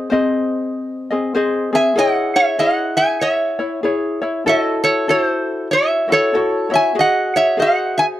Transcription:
0.00 0.11 G#4 medium
0.00 0.12 D#5 medium
0.10 1.11 C4 medium
0.10 1.11 G#4 medium
0.10 1.10 C5 medium
0.10 1.10 D#5 medium
1.10 1.34 C4 soft
1.10 1.34 G#4 soft
1.10 1.34 D#5 medium
1.35 1.72 C4 medium
1.35 1.71 G#4 medium
1.35 1.72 C5 medium
1.35 1.73 D#5 medium
1.73 1.95 C4 soft
1.73 1.94 G#4 soft
1.73 1.97 E5 medium
1.73 1.97 G#5 medium
1.96 2.58 E4 medium
1.96 2.57 G#4 medium
1.96 2.60 C#5 medium
1.96 2.33 D#5 medium
1.96 2.36 F#5 medium
2.36 2.58 C#5 medium
2.36 2.59 E5 medium
2.59 3.60 E4 medium
2.59 3.59 G#4 medium
2.59 3.58 C#5 medium
2.59 2.94 D#5 medium
2.59 2.97 F#5 medium
2.97 3.20 E5 medium
2.97 3.22 G#5 medium
3.21 4.42 C#5 medium
3.21 4.49 E5 medium
3.59 3.83 E4 soft
3.59 3.83 C#5 soft
3.83 4.22 E4 medium
3.83 4.21 G#4 medium
3.83 4.20 C#5 medium
4.22 4.45 E4 medium
4.22 4.46 C#5 medium
4.46 5.08 E4 medium
4.46 5.09 F#4 medium
4.46 5.07 A4 medium
4.46 4.82 A4 medium
4.46 5.09 C#5 medium
4.46 4.86 D#5 medium
4.84 5.06 A4 medium
4.84 5.09 C#5 medium
5.08 6.08 E4 medium
5.08 6.08 F#4 medium
5.08 6.08 A4 soft
5.08 5.67 A4 medium
5.08 5.21 C#5 medium
5.21 5.71 C5 medium
5.71 6.06 C#5 medium
5.71 6.10 E5 medium
6.08 6.33 E4 soft
6.08 6.33 F#4 soft
6.08 6.32 C#5 soft
6.12 6.68 A4 medium
6.12 6.74 C#5 medium
6.33 6.71 E4 medium
6.33 6.70 F#4 medium
6.33 6.70 A4 medium
6.33 6.69 C#5 medium
6.70 6.95 E4 soft
6.70 6.94 F#4 medium
6.70 6.94 C#5 medium
6.70 6.95 E5 medium
6.75 6.98 G#5 medium
6.95 7.57 F#4 medium
6.95 7.57 G#4 medium
6.99 7.32 D#5 medium
6.99 7.36 F#5 medium
7.36 7.57 C#5 medium
7.36 7.59 E5 medium
7.57 8.19 F#4 medium
7.57 8.19 G#4 medium
7.57 8.19 C5 medium
7.57 7.93 D#5 medium
7.62 7.98 F#5 medium
7.98 8.04 E5 medium
7.98 8.05 G#5 medium

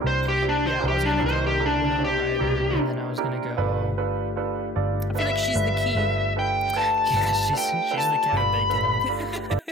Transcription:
0.00 3.55 A#3 medium
0.00 3.54 D4 medium
0.00 0.32 D4 soft
0.00 3.55 E4 medium
0.00 0.31 E4 soft
0.00 0.32 G4 soft
0.00 0.32 A#4 medium
0.00 3.55 C5 medium
0.04 0.79 C2 medium
0.04 0.24 C5 medium
0.28 0.45 G4 medium
0.42 0.72 D4 soft
0.42 0.72 E4 soft
0.42 0.72 G4 soft
0.42 0.72 C5 medium
0.49 0.65 D4 medium
0.67 0.84 C5 medium
0.80 1.19 C2 medium
0.80 1.11 D4 medium
0.80 1.10 E4 soft
0.80 1.11 G4 soft
0.80 1.11 A#4 medium
0.88 1.04 G4 medium
1.06 1.23 D4 medium
1.19 2.37 C2 medium
1.19 1.50 D4 medium
1.19 1.50 E4 soft
1.19 1.50 G4 soft
1.19 1.50 A#4 medium
1.26 1.43 C5 medium
1.47 1.63 G4 medium
1.59 1.90 D4 soft
1.59 1.90 E4 soft
1.59 1.90 G4 soft
1.59 1.90 A#4 medium
1.66 2.02 D4 medium
1.98 2.29 D4 medium
1.98 2.29 E4 soft
1.98 2.29 G4 soft
1.98 2.29 C5 medium
2.04 2.79 G4 medium
2.39 2.77 C2 medium
2.39 2.69 D4 soft
2.39 2.70 E4 soft
2.39 2.69 G4 soft
2.39 2.70 A#4 medium
2.79 3.09 D4 soft
2.79 3.09 E4 soft
2.79 3.09 G4 soft
2.79 3.09 A#4 medium
3.18 3.48 D4 medium
3.18 3.48 E4 medium
3.18 3.48 G4 medium
3.18 3.48 A#4 medium
3.57 4.73 G1 medium
3.57 8.28 A3 medium
3.57 3.87 D4 medium
3.57 3.87 F4 medium
3.57 8.29 F4 medium
3.57 8.29 G4 medium
3.57 3.88 A4 medium
3.57 3.88 B4 medium
3.57 8.29 B4 medium
3.98 4.27 D4 medium
3.98 4.28 F4 medium
3.98 4.27 A4 medium
3.98 4.27 B4 medium
4.36 4.67 D4 medium
4.36 4.66 F4 medium
4.36 4.67 A4 medium
4.36 4.67 B4 medium
4.75 5.52 G1 medium
4.75 5.06 D4 medium
4.75 5.06 F4 medium
4.75 5.06 A4 soft
4.75 5.06 D5 medium
5.15 5.45 D4 medium
5.15 5.45 F4 soft
5.15 5.45 A4 soft
5.15 5.45 B4 medium
5.19 6.33 E5 medium
5.55 5.92 G1 medium
5.55 5.85 D4 medium
5.55 5.85 F4 soft
5.55 5.85 A4 soft
5.55 5.85 B4 medium
5.95 7.10 G1 medium
5.95 6.26 D4 soft
5.95 6.25 F4 soft
5.95 6.26 A4 soft
5.95 6.26 B4 medium
6.36 6.65 D4 soft
6.36 6.65 F4 soft
6.36 6.65 A4 soft
6.36 6.65 B4 medium
6.36 6.75 G5 medium
6.76 7.05 D4 soft
6.76 7.05 F4 soft
6.76 7.05 A4 soft
6.76 7.05 B4 medium
6.76 7.53 A5 medium
7.13 7.50 G1 medium
7.13 7.45 D4 soft
7.13 7.45 F4 soft
7.13 7.45 A4 soft
7.13 7.45 B4 medium
7.53 7.83 D4 soft
7.53 7.83 F4 soft
7.53 7.83 A4 soft
7.53 7.83 B4 medium
7.57 7.94 G5 medium
7.91 8.21 D4 soft
7.91 8.21 F4 soft
7.91 8.21 A4 soft
7.91 8.22 B4 medium
7.98 8.34 A5 medium
8.29 9.47 G1 medium
8.29 9.59 A3 medium
8.29 8.61 D4 medium
8.29 9.59 F4 medium
8.29 8.61 F4 medium
8.29 9.59 G4 medium
8.29 8.61 A4 medium
8.29 9.59 B4 soft
8.29 8.61 D5 medium
8.37 9.11 B5 medium
8.70 9.00 D4 soft
8.70 9.00 F4 soft
8.70 9.01 A4 soft
8.70 9.00 B4 medium
9.08 9.40 D4 soft
9.08 9.40 F4 soft
9.08 9.40 A4 soft
9.08 9.40 D5 soft
9.50 9.59 G1 medium
9.50 9.59 D4 medium
9.50 9.59 F4 soft
9.50 9.59 A4 soft
9.50 9.59 D5 medium

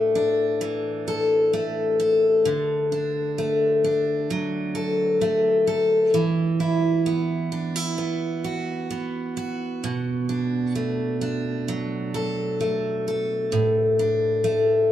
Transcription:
0.00 2.45 A2 medium
0.00 1.53 A3 soft
0.00 0.15 D4 soft
0.00 1.07 A4 soft
0.15 2.92 D4 soft
0.61 2.54 E3 medium
1.08 1.99 A4 soft
1.53 3.38 A3 soft
2.00 4.74 A4 soft
2.45 6.14 D3 medium
2.92 3.83 D4 soft
3.38 5.20 A3 soft
3.84 6.24 D4 soft
4.30 6.13 F#3 medium
4.75 5.66 A4 soft
5.21 6.23 A3 soft
5.67 6.23 A4 soft
6.14 9.83 E3 medium
6.60 7.52 E4 soft
7.06 7.98 B3 soft
7.52 7.76 D4 soft
7.76 9.93 E4 soft
7.98 8.90 B3 soft
8.44 9.36 F#4 soft
8.90 10.75 B3 soft
9.37 12.14 F#4 soft
9.84 13.53 B2 medium
10.29 11.21 D4 soft
10.75 12.60 A3 soft
11.21 13.99 D4 soft
11.68 13.62 F#3 soft
12.14 13.07 A4 soft
12.61 14.44 A3 soft
13.08 14.91 A4 soft
13.52 14.91 A2 medium
13.99 14.91 D4 soft
14.44 14.91 A3 soft

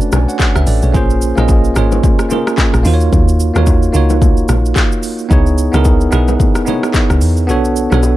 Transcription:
0.00 0.96 A3 loud
0.00 0.93 C#4 loud
0.00 0.96 D4 loud
0.00 0.97 F#4 loud
0.00 0.56 B4 loud
0.00 0.28 C#5 medium
0.00 0.12 D5 medium
0.00 shaker medium
0.12 0.27 B1 loud
0.12 0.28 D5 medium
0.12 0.28 G#5 medium
0.12 cross-stick loud
0.12 low bongo medium
0.12 low conga medium
0.12 shaker medium
0.28 0.55 C#5 medium
0.28 0.54 F#5 medium
0.28 shaker medium
0.39 kick loud
0.39 clap medium
0.39 high bongo medium
0.39 shaker medium
0.56 0.66 C#2 medium
0.56 0.67 B4 medium
0.56 0.67 E5 medium
0.56 cross-stick medium
0.56 shaker medium
0.67 0.81 A1 medium
0.67 0.83 A4 medium
0.67 0.82 D5 medium
0.67 open hi-hat medium
0.67 shaker medium
0.82 0.93 B1 medium
0.82 0.94 G#4 medium
0.82 1.09 C#5 medium
0.82 shaker medium
0.93 1.33 A#1 loud
0.93 1.27 A#3 loud
0.93 1.28 C#4 loud
0.93 1.28 F4 loud
0.93 1.28 G#4 loud
0.93 1.29 C5 loud
0.93 kick loud
0.93 low conga medium
0.93 shaker medium
1.10 shaker medium
1.22 shaker loud
1.36 1.73 A#1 loud
1.36 1.68 A#3 medium
1.36 1.69 C#4 medium
1.36 1.69 F4 medium
1.36 1.70 G#4 medium
1.36 cross-stick medium
1.36 low bongo medium
1.36 shaker medium
1.40 1.70 D#5 medium
1.48 kick loud
1.48 high bongo medium
1.48 shaker medium
1.64 shaker medium
1.74 2.01 G#1 loud
1.74 2.21 A#3 medium
1.74 2.21 C#4 medium
1.74 2.22 F4 medium
1.74 2.22 G#4 medium
1.74 2.23 C#5 medium
1.74 cross-stick loud
1.74 shaker medium
1.92 low bongo medium
1.92 shaker soft
2.03 kick loud
2.03 low conga medium
2.03 shaker medium
2.19 cross-stick medium
2.19 shaker medium
2.29 2.82 A#3 medium
2.29 2.85 C#4 medium
2.29 2.84 F4 medium
2.29 2.86 G#4 medium
2.29 low bongo medium
2.29 low conga medium
2.29 shaker loud
2.33 2.86 A#4 medium
2.47 cross-stick loud
2.47 shaker medium
2.57 kick loud
2.57 clap medium
2.57 high bongo medium
2.57 shaker medium
2.74 2.84 A#1 medium
2.74 cross-stick medium
2.74 shaker medium
2.83 3.10 D#2 loud
2.83 3.39 A#3 medium
2.83 3.39 D#4 medium
2.83 3.40 F4 medium
2.83 3.40 F#4 medium
2.83 2.94 C5 medium
2.83 open hi-hat medium
2.83 shaker medium
2.94 3.44 C#5 loud
3.00 shaker medium
3.13 3.52 D#2 loud
3.13 kick loud
3.13 low conga medium
3.13 shaker medium
3.28 shaker medium
3.40 shaker loud
3.54 3.91 D#2 medium
3.54 3.87 A#3 medium
3.54 3.87 D#4 medium
3.54 3.88 F4 medium
3.54 3.88 F#4 medium
3.54 cross-stick medium
3.54 low bongo medium
3.54 shaker medium
3.58 3.89 C#5 medium
3.66 kick loud
3.66 high bongo medium
3.66 shaker medium
3.83 shaker medium
3.92 4.45 C#2 medium
3.92 4.81 A#3 medium
3.92 4.82 D#4 medium
3.92 4.82 F4 medium
3.92 4.83 F#4 medium
3.92 4.83 C#5 loud
3.92 shaker medium
4.10 low bongo medium
4.10 shaker soft
4.22 kick loud
4.22 low conga medium
4.22 shaker medium
4.37 shaker medium
4.48 4.74 A#1 loud
4.48 cross-stick medium
4.48 low bongo medium
4.48 low conga medium
4.48 shaker loud
4.66 shaker medium
4.76 kick loud
4.76 clap medium
4.76 high bongo medium
4.76 shaker medium
4.92 shaker medium
5.03 open hi-hat medium
5.03 shaker medium
5.19 shaker medium
5.29 5.70 C#2 loud
5.29 5.63 B3 loud
5.29 5.64 D#4 loud
5.29 5.64 E4 loud
5.29 5.65 G#4 loud
5.29 5.65 C#5 loud
5.29 kick loud
5.29 low conga medium
5.29 shaker medium
5.47 shaker medium
5.58 shaker loud
5.72 6.09 C#2 loud
5.72 6.05 B3 medium
5.72 6.05 D#4 medium
5.72 6.06 E4 medium
5.72 6.06 G#4 medium
5.72 6.07 A#4 loud
5.72 cross-stick medium
5.72 low bongo medium
5.72 shaker medium
5.85 kick loud
5.85 high bongo medium
5.85 shaker medium
6.01 shaker medium
6.11 6.37 B1 medium
6.11 6.57 B3 medium
6.11 6.57 D#4 medium
6.11 6.58 E4 medium
6.11 6.58 G#4 medium
6.11 6.59 B4 loud
6.11 cross-stick loud
6.11 shaker medium
6.28 low bongo medium
6.28 shaker soft
6.40 kick loud
6.40 low conga medium
6.40 shaker medium
6.55 cross-stick medium
6.55 shaker medium
6.65 7.33 B3 medium
6.65 7.34 D#4 medium
6.65 7.34 E4 medium
6.65 7.35 G#4 medium
6.65 7.35 C#5 medium
6.65 low bongo medium
6.65 low conga medium
6.65 shaker loud
6.83 cross-stick loud
6.83 shaker medium
6.94 kick loud
6.94 clap medium
6.94 high bongo medium
6.94 shaker medium
7.10 7.23 C#2 medium
7.10 cross-stick medium
7.10 shaker medium
7.21 7.50 E2 loud
7.21 open hi-hat medium
7.21 shaker medium
7.37 shaker medium
7.47 7.88 B1 loud
7.47 7.82 B3 loud
7.47 7.82 D4 loud
7.47 7.83 F#4 loud
7.47 7.83 A4 loud
7.47 7.84 C#5 loud
7.47 low conga medium
7.47 shaker medium
7.65 shaker medium
7.76 shaker loud
7.90 8.16 B1 loud
7.90 8.16 B3 medium
7.90 8.16 D4 medium
7.90 8.16 F#4 medium
7.90 8.16 A4 medium
7.90 8.16 C#5 medium
7.90 cross-stick medium
7.90 low bongo medium
7.90 shaker medium
8.03 high bongo medium
8.03 shaker medium

